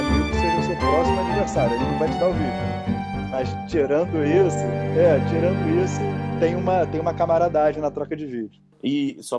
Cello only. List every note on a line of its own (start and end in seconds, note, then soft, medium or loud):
0.00 0.31 D4 loud
0.31 0.67 A3 loud
0.80 1.06 C4 medium
1.05 1.31 A#3 medium
1.30 1.56 A3 medium
1.54 1.68 G3 medium
1.67 1.79 A#3 medium
1.80 2.06 A3 medium
2.05 2.31 F#3 medium
2.32 2.88 F#3 loud
2.86 3.71 G3 medium
4.00 7.71 G3 medium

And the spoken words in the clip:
amigo seja o seu próximo adversário, ele não vai te dar o vídeo. Mas tirando isso, é, tirando isso, tem uma, tem uma camaradagem na troca de vídeo. E só